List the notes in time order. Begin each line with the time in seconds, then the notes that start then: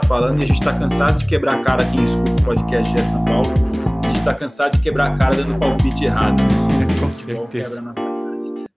0.03 kick, closed hi-hat
0.20 G1
0.41 closed hi-hat
0.50 A#1, kick, snare
0.62 snare, closed hi-hat
0.91 A#3 D4 F4 G4
1.09 kick, closed hi-hat
1.20 closed hi-hat
1.50 A#3 D4 F4 G4
1.68 A#1, closed hi-hat
1.79 snare, closed hi-hat
1.97 A#3 D4 F4 A#4, snare
2.26 snare, closed hi-hat
2.38 A1, kick, closed hi-hat
2.56 A1
2.85 closed hi-hat
2.97 snare, closed hi-hat
3.27 A3 C4 E4 G4
3.44 D2, closed hi-hat
3.56 kick, closed hi-hat
3.73 snare
3.86 A1
4.03 A3 C4 E4 G4, snare, closed hi-hat
4.15 snare, closed hi-hat
4.62 closed hi-hat
4.73 kick, closed hi-hat
4.91 G1
5.20 A1, kick, snare, closed hi-hat
5.32 snare, closed hi-hat
5.62 A3 C4 E4 G4
5.79 A1, kick, closed hi-hat
5.91 closed hi-hat
6.20 C2 A3 C4 E4 G4
6.38 A3 C4 E4 G4, closed hi-hat
6.50 A1, snare, closed hi-hat
6.69 snare
6.80 E2
6.89 snare
6.97 closed hi-hat
7.09 crash
7.97 A#3 D4 F4 G4